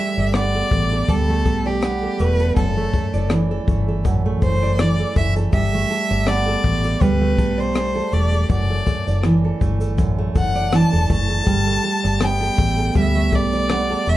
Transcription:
Already playing: steel-string acoustic guitar G3 A3 A4 D5, violin E5
0.17 fingered electric bass G1, steel-string acoustic guitar D5
0.34 steel-string acoustic guitar B3, violin D5, cross-stick, shaker
0.55 steel-string acoustic guitar A4
0.71 fingered electric bass A1, steel-string acoustic guitar A3, kick, shaker
0.92 steel-string acoustic guitar A4
1.08 fingered electric bass D2, steel-string acoustic guitar G3, violin A4, kick, shaker
1.29 steel-string acoustic guitar A3
1.46 fingered electric bass B1, steel-string acoustic guitar A4, kick, shaker
1.66 violin G4, steel-string acoustic guitar D5
1.82 steel-string acoustic guitar B3, cross-stick, shaker
2.03 steel-string acoustic guitar A4
2.19 fingered electric bass E1, steel-string acoustic guitar A3, violin B4, shaker
2.40 steel-string acoustic guitar A4, shaker
2.56 fingered electric bass F#1, steel-string acoustic guitar F#2, violin A4, kick, shaker
2.77 steel-string acoustic guitar A3
2.93 steel-string acoustic guitar A4, kick, shaker
3.14 fingered electric bass F#1, steel-string acoustic guitar D5, shaker
3.30 steel-string acoustic guitar E3, cross-stick, shaker
3.51 steel-string acoustic guitar A4
3.68 fingered electric bass G1, steel-string acoustic guitar A3, kick, shaker
3.88 steel-string acoustic guitar A4
4.05 fingered electric bass A1, steel-string acoustic guitar F#2, kick, shaker
4.26 steel-string acoustic guitar A3
4.42 fingered electric bass F#1, steel-string acoustic guitar A4, violin C5, kick, shaker
4.63 steel-string acoustic guitar D5
4.79 steel-string acoustic guitar E3, violin D5, cross-stick, shaker
5.00 steel-string acoustic guitar A4
5.16 fingered electric bass F#1, steel-string acoustic guitar A3, violin E5, kick, shaker
5.36 steel-string acoustic guitar A4, shaker
5.53 fingered electric bass G1, steel-string acoustic guitar G3, violin E5, kick, shaker
5.74 steel-string acoustic guitar A3
5.90 steel-string acoustic guitar A4, shaker
6.10 fingered electric bass G1, steel-string acoustic guitar D5, cross-stick, shaker
6.27 steel-string acoustic guitar B3, violin D5, cross-stick, shaker
6.47 steel-string acoustic guitar A4
6.64 fingered electric bass A1, steel-string acoustic guitar A3, kick, shaker
6.84 steel-string acoustic guitar A4, shaker
7.01 fingered electric bass D2, steel-string acoustic guitar G3, violin B4, kick, shaker
7.21 steel-string acoustic guitar A3
7.38 fingered electric bass B1, steel-string acoustic guitar A4, kick, shaker
7.58 violin C5, steel-string acoustic guitar D5
7.75 cross-stick, shaker
7.95 steel-string acoustic guitar A4
8.12 fingered electric bass E1, steel-string acoustic guitar A3, violin D5, shaker
8.32 steel-string acoustic guitar A4, shaker
8.50 fingered electric bass F#1, steel-string acoustic guitar F#2, violin D5, kick, shaker
8.70 steel-string acoustic guitar A3
8.86 steel-string acoustic guitar A4, kick, shaker
9.07 fingered electric bass F#1, steel-string acoustic guitar D5, shaker
9.23 steel-string acoustic guitar E3, cross-stick, shaker
9.45 steel-string acoustic guitar A4
9.61 fingered electric bass G1, steel-string acoustic guitar A3, kick, shaker
9.81 steel-string acoustic guitar A4, shaker
9.98 fingered electric bass A1, steel-string acoustic guitar F#2, kick, shaker
10.18 steel-string acoustic guitar A3
10.35 fingered electric bass F#1, steel-string acoustic guitar A4, violin F#5, kick, shaker
10.55 steel-string acoustic guitar D5, shaker
10.72 steel-string acoustic guitar E3, violin A5, cross-stick, shaker
10.93 fingered electric bass E1, steel-string acoustic guitar A4
11.09 fingered electric bass F#1, steel-string acoustic guitar A3, violin A5, kick, shaker
11.29 steel-string acoustic guitar A4
11.46 fingered electric bass G1, steel-string acoustic guitar G3, kick, shaker
11.66 steel-string acoustic guitar A3
11.84 steel-string acoustic guitar A4, shaker
12.04 fingered electric bass G1, steel-string acoustic guitar D5, cross-stick, shaker
12.21 steel-string acoustic guitar B3, violin G5, cross-stick, shaker
12.41 steel-string acoustic guitar A4
12.58 fingered electric bass A1, steel-string acoustic guitar A3, kick, shaker
12.78 steel-string acoustic guitar A4, shaker
12.95 fingered electric bass D2, steel-string acoustic guitar G3, violin E5, kick, shaker
13.15 steel-string acoustic guitar A3
13.32 fingered electric bass B1, steel-string acoustic guitar A4, violin D5, kick, shaker
13.52 steel-string acoustic guitar D5, shaker
13.69 steel-string acoustic guitar B3, cross-stick, shaker
13.90 steel-string acoustic guitar A4
14.06 fingered electric bass E1, steel-string acoustic guitar A3, violin E5, shaker

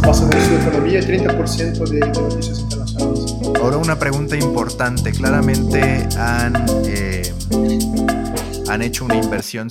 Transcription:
Already playing: fretless electric bass F1
0.03 fm electric piano A3 C4 E4 A4, kick, cabasa, low woodblock
0.16 fretless electric bass F1, cabasa
0.31 fretless electric bass F2, fm electric piano A3 C4 E4 G4, finger snap, cabasa
0.44 fretless electric bass C2, open hi-hat, cabasa
0.61 cabasa
0.71 fretless electric bass A1, fm electric piano B3 C#4 E4 G#4, cabasa
0.89 cabasa
1.01 cabasa
1.14 fm electric piano B3 C#4 E4, cabasa
1.20 fm electric piano G#4
1.29 cabasa, low woodblock
1.46 cabasa
1.58 cabasa
1.74 cabasa
1.86 cabasa
2.02 cabasa, low woodblock
2.13 fm electric piano B3 C#4 E4 B4, cabasa
2.30 cabasa
2.42 cabasa
2.59 cabasa
2.71 cabasa
2.87 cabasa
2.98 fm electric piano B3 C#4 E4 G#4, cabasa
3.15 cabasa
3.27 cabasa
3.41 fm electric piano B3 C#4 E4, cabasa
3.47 fm electric piano G#4
3.55 cabasa, low woodblock
3.72 cabasa
3.84 cabasa
4.00 cabasa
4.13 cabasa
4.29 cabasa
4.40 fm electric piano B3 C#4 E4 B4, cabasa
4.57 cabasa
4.69 cabasa
4.85 cabasa
4.97 fretless electric bass F1, cabasa
5.14 cabasa
5.24 fm electric piano A3 C4 E4 G4, cabasa
5.42 cabasa
5.54 cabasa
5.68 fm electric piano A3 C4 E4, cabasa
5.73 fm electric piano G4
5.82 cabasa, low woodblock
5.99 cabasa
6.11 cabasa
6.27 cabasa
6.39 cabasa
6.55 cabasa, low woodblock
6.66 fm electric piano A3 C4 E4 C5, cabasa
6.84 cabasa
6.96 cabasa
7.12 cabasa
7.24 cabasa
7.40 cabasa
7.51 fm electric piano A3 C4 E4 G4, cabasa
7.68 cabasa
7.80 cabasa
7.93 fm electric piano A3 C4 E4, cabasa
7.99 fm electric piano G4
8.08 cabasa, low woodblock
8.25 cabasa
8.37 cabasa
8.53 cabasa
8.65 cabasa
8.82 cabasa
8.94 cabasa
9.08 fm electric piano A3 C4 E4 A4, cabasa, low woodblock
9.22 cabasa
9.37 fm electric piano A3 C4

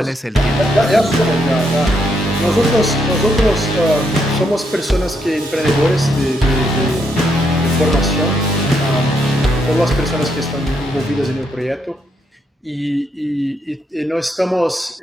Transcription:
0.36 picked electric bass C#1, distorted electric guitar C#2, tonewheel organ C#3 D#4 G#4, kick, open hi-hat
0.61 snare
0.83 picked electric bass C#1, distorted electric guitar C#2, open hi-hat
1.12 picked electric bass E1, distorted electric guitar E2, snare, open hi-hat
1.59 open hi-hat
1.87 picked electric bass G1, distorted electric guitar G2, kick, open hi-hat
2.34 open hi-hat
2.62 picked electric bass C#1, distorted electric guitar C#2, snare, open hi-hat
3.10 open hi-hat
3.38 picked electric bass G#1, distorted electric guitar G#2, kick, open hi-hat
3.65 snare
3.86 open hi-hat
4.14 picked electric bass C#1, distorted electric guitar C#2, snare, open hi-hat
4.61 open hi-hat
4.90 kick, open hi-hat
5.37 open hi-hat
5.54 snare
5.66 picked electric bass C#1, distorted electric guitar C#2, snare, open hi-hat
5.90 picked electric bass C#1, distorted electric guitar C#2
6.13 open hi-hat
6.41 picked electric bass C#1, distorted electric guitar C#2, tonewheel organ E4, kick, open hi-hat
6.67 snare
6.89 picked electric bass C#1, distorted electric guitar C#2, open hi-hat
7.16 picked electric bass E1, distorted electric guitar E2, snare, open hi-hat
7.64 open hi-hat
7.93 picked electric bass G1, distorted electric guitar G2, kick, open hi-hat
8.41 open hi-hat
8.58 snare
8.67 picked electric bass C#1, distorted electric guitar C#2, open hi-hat
8.72 snare
9.16 open hi-hat
9.44 picked electric bass B1, distorted electric guitar B2, kick, open hi-hat
9.71 snare
9.91 picked electric bass C#1, distorted electric guitar C#2, kick, open hi-hat
10.05 picked electric bass E1, distorted electric guitar E2
10.20 snare, open hi-hat
10.67 picked electric bass C#1, distorted electric guitar C#2, kick, open hi-hat
10.95 picked electric bass G#1, distorted electric guitar G#2, snare
11.22 snare
11.42 picked electric bass C#1, distorted electric guitar C#2, mid tom
11.59 snare
11.71 picked electric bass F#1, distorted electric guitar F#2, mid tom
11.96 snare
12.18 picked electric bass G1, distorted electric guitar G2, snare
12.34 snare

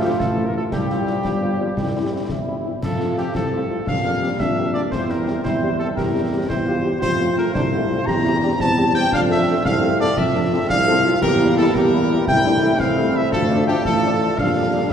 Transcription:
Already playing: tuba D2, trombone section F4
0.01 french horn section F3 A3 F4, euphonium G3, trumpet section G4
0.18 tuba A1, euphonium A3, trumpet section A4, concert bass drum, snare
0.37 french horn section F3 A3 F4
0.45 euphonium A#3, trumpet section A#4
0.54 french horn section F3 A3 F4, euphonium A3, trumpet section A4
0.71 tuba C2, euphonium G3, trombone section C4, trumpet section G4, concert bass drum, snare, crash
0.90 french horn section G3 C4 F4, snare
1.07 french horn section G3 C4 F4, snare
1.24 tuba G1, trombone section G3, concert bass drum, snare
1.42 french horn section G3 C4 F4
1.59 trombone section F3, french horn section G3 C4 F4
1.75 tuba C2, trombone section G3, concert bass drum, snare
1.95 french horn section G3 C4 E4
2.11 french horn section G3 C4 E4
2.29 tuba G1, trombone section E4, concert bass drum, snare
2.47 french horn section G3 C4 E4
2.64 french horn section G3 C4 E4
2.82 tuba F2, trombone section F3 A3, euphonium F4, trumpet section A4, concert bass drum, snare, crash
2.99 french horn section A3 C4 F4, snare
3.17 french horn section A3 C4 F4, trumpet section G4, snare
3.34 tuba C2, euphonium C4, trumpet section A4, concert bass drum, snare
3.52 french horn section A3 C4 F4
3.70 french horn section A3 C4 F4
3.87 tuba F2, trombone section G3 A#3, euphonium D4, trumpet section F5, concert bass drum, snare
4.04 euphonium A#3, french horn section A#3 D4 G4
4.21 french horn section A#3 D4 G4, euphonium C4
4.39 tuba F2, euphonium D4, trumpet section E5, concert bass drum, snare
4.57 french horn section A#3 D4 G4
4.74 french horn section A#3 D4 G4, trumpet section D5
4.91 tuba E2, trombone section G3 C4, euphonium E4, trumpet section C5, concert bass drum, snare
5.09 french horn section G3 C4 G4, trumpet section A#4, snare
5.26 french horn section G3 C4 G4, snare
5.44 tuba E2, euphonium E4, trumpet section C5, concert bass drum, snare
5.62 french horn section G3 C4 G4
5.79 french horn section G3 C4 G4, trumpet section A4
5.95 tuba E2, euphonium G4, trumpet section A#4, concert bass drum, snare
6.14 french horn section G3 C4 G4
6.33 french horn section G3 C4 G4
6.49 tuba E2, euphonium E4, trumpet section C5, concert bass drum, snare
6.66 french horn section G3 C4 G4, euphonium F4
6.84 french horn section G3 C4 G4, euphonium G4
7.01 tuba F2, trombone section A3 C4, euphonium F4, trumpet section C5, concert bass drum, snare, crash
7.20 french horn section A3 C4 F4, snare
7.37 french horn section A3 C4 F4, trumpet section A#4, snare
7.54 tuba C2, euphonium D4, trumpet section C5, concert bass drum, snare
7.72 french horn section A3 C4 F4, euphonium E4
7.89 french horn section A3 C4 F4, euphonium F4
8.07 tuba E2, trombone section G3, euphonium G4, trumpet section A#5, concert bass drum, snare
8.24 french horn section G3 C4 G4, euphonium E4
8.41 french horn section G3 C4 G4, euphonium D4
8.58 tuba E2, euphonium C4, trumpet section A5, concert bass drum, snare
8.77 french horn section G3 C4 G4
8.95 french horn section G3 C4 G4, trumpet section G5
9.11 tuba F2, trombone section A3 C4, euphonium D4, trumpet section F5, concert bass drum, snare
9.30 french horn section F3 C4 A4, trumpet section E5, snare
9.47 french horn section F3 C4 A4, snare
9.64 tuba C2, trumpet section F5, concert bass drum, snare
9.83 french horn section F3 C4 A4
9.99 french horn section F3 C4 A4, trumpet section D5
10.16 tuba F2, euphonium C4, trumpet section E5, concert bass drum, snare
10.34 french horn section F3 C4 A4, euphonium D4
10.52 french horn section F3 C4 A4, euphonium E4
10.69 tuba C2, euphonium D4, trumpet section F5, concert bass drum, snare
10.87 french horn section F3 C4 A4, euphonium C4
11.04 french horn section F3 C4 A4, euphonium F4
11.21 tuba E2, trombone section G3 A#3, euphonium G4, trumpet section A#4, concert bass drum, snare, crash
11.40 french horn section G3 A#3 E4, snare
11.56 french horn section G3 A#3 E4, trumpet section A4, snare
11.74 tuba E2, euphonium G4, trumpet section A#4, concert bass drum, snare
11.92 french horn section G3 A#3 E4
12.10 french horn section G3 A#3 E4
12.27 tuba C2, trombone section E3 A3, euphonium E4, trumpet section G5, concert bass drum, snare
12.45 french horn section E3 A3 E4, euphonium D4
12.62 french horn section E3 A3 E4, euphonium E4
12.79 tuba C2, euphonium C4, trumpet section F5, concert bass drum, snare
12.98 french horn section E3 A3 E4
13.15 french horn section E3 A3 E4, trumpet section E5
13.32 tuba D2, trombone section F3, euphonium F4, trumpet section A4, concert bass drum, snare
13.50 french horn section F3 A3 D4, snare
13.66 french horn section F3 A3 D4, trumpet section G4, snare
13.84 tuba A1, trumpet section A4, concert bass drum, snare
14.03 french horn section F3 A3 D4
14.20 french horn section F3 A3 D4
14.37 tuba A#1, trombone section D3 G3, euphonium D4, trumpet section F5, concert bass drum, snare
14.55 french horn section G3 A#3 D4
14.73 french horn section G3 A#3 D4

